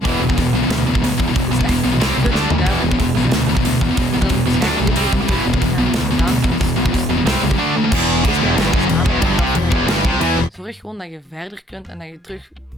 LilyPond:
<<
  \new Staff \with { instrumentName = "Distorted electric guitar" } { \clef bass \time 4/4 \key e \minor \tempo 4 = 183 <e, b, e>8 <e, b,>16 <e, b,>16 <e, b,>8 <e, b,>16 <e, b,>16 <e, b,>8 <e, b,>16 <e, b,>16 <e, b,>8 <e, b,>16 <e, b,>16 | <e, b,>8 <e, b,>16 <e, b,>16 <e, b,>8 <e, b,>16 <e, b,>16 <c g c'>8 <c g>16 <c g>16 <d a d'>8 <d a>16 <d a>16 | <e, b, e>8 <e, b,>16 <e, b,>16 <e, b,>8 <e, b,>16 <e, b,>16 <e, b,>8 <e, b,>16 <e, b,>16 <e, b,>8 <e, b,>16 <e, b,>16 | <e, b,>8 <e, b,>16 <e, b,>16 <e, b,>8 <e, b,>16 <e, b,>16 <d a d'>8 <d a>16 <d a>16 <c g c'>8 <c g>16 <c g>16 |
<e, b, e>8 <e, b,>16 <e, b,>16 <e, b,>8 <e, b,>16 <e, b,>16 <e, b,>8 <e, b,>16 <e, b,>16 <e, b,>8 <e, b,>16 <e, b,>16 | <e, b,>8 <e, b,>16 <e, b,>16 <e, b,>8 <e, b,>16 <e, b,>16 <c g c'>8 <c g>16 <c g>16 <d a d'>8 <d a>16 <d a>16 | e,4 d8 e,8 g,8 fis,8 e,8 e,8 | g,8 c8 e,8 e,8 g,8 c8 e8 e,8 | }
  \new Staff \with { instrumentName = "Distorted electric guitar" } { \clef bass \time 4/4 \key e \minor <e, b, e>8 <e, b,>16 <e, b,>16 <e, b,>8 <e, b,>16 <e, b,>16 <e, b,>8 <e, b,>16 <e, b,>16 <e, b,>8 <e, b,>16 <e, b,>16 | <e, b,>8 <e, b,>16 <e, b,>16 <e, b,>8 <e, b,>16 <e, b,>16 <c g c'>8 <c g>16 <c g>16 <d a d'>8 <d a>16 <d a>16 | <e, b, e>8 <e, b,>16 <e, b,>16 <e, b,>8 <e, b,>16 <e, b,>16 <e, b,>8 <e, b,>16 <e, b,>16 <e, b,>8 <e, b,>16 <e, b,>16 | <e, b,>8 <e, b,>16 <e, b,>16 <e, b,>8 <e, b,>16 <e, b,>16 <d a d'>8 <d a>16 <d a>16 <c g c'>8 <c g>16 <c g>16 |
<e, b, e>8 <e, b,>16 <e, b,>16 <e, b,>8 <e, b,>16 <e, b,>16 <e, b,>8 <e, b,>16 <e, b,>16 <e, b,>8 <e, b,>16 <e, b,>16 | <e, b,>8 <e, b,>16 <e, b,>16 <e, b,>8 <e, b,>16 <e, b,>16 <c g c'>8 <c g>16 <c g>16 <d a d'>8 <d a>16 <d a>16 | e,4 d8 e,8 g,8 fis,8 e,8 e,8 | g,8 c8 e,8 e,8 g,8 c8 e8 e,8 | }
  \new Staff \with { instrumentName = "Picked electric bass" } { \clef bass \time 4/4 \key e \minor e,,8 e,,8 e,,8 b,,8 d,4 d,8 e,8 | e,,8 b,,8 e,,8 b,,8 c,8 c,8 d,8 dis,8 | e,,8 e,,8 e,,8 b,,8 d,4 d,8 e,8 | e,,8 b,,8 e,,8 e,,8 d,8 b,,8 c,8 c,8 |
e,,8 e,,8 e,,8 b,,8 d,4 d,8 e,8 | e,,8 b,,8 e,,8 e,,8 c,8 cis,8 r4 | e,,4 d,8 e,,8 g,,8 fis,,8 e,,8 e,,8 | g,,8 c,8 e,,8 e,,8 g,,8 c,8 e,8 e,,8 | }
  \new DrumStaff \with { instrumentName = "Drums" } \drummode { \time 4/4 <hho bd>8. bd16 <hho bd>4 <hho sn>8. bd16 hho8 bd8 | <hho bd>8. bd16 <hho bd>4 <hho sn>8. bd16 sn8 tomfh8 | <hho bd>8. bd16 <hho bd>4 <hho sn>8. bd16 hho8 bd8 | <hho bd>8. bd16 <hho bd>4 <hho sn>8. bd16 hho8 bd8 |
<hho bd>8. bd16 <hho bd>4 <hho sn>8. bd16 hho8 bd8 | <hho bd>8. bd16 <hho bd>4 <hho sn>8. bd16 r4 | <cymc bd>4 <cymc bd>4 <cymc sn>8 bd8 cymc8 bd8 | <cymc bd>8 bd8 cymc8 bd8 <cymc sn>8 bd8 cymc4 | }
>>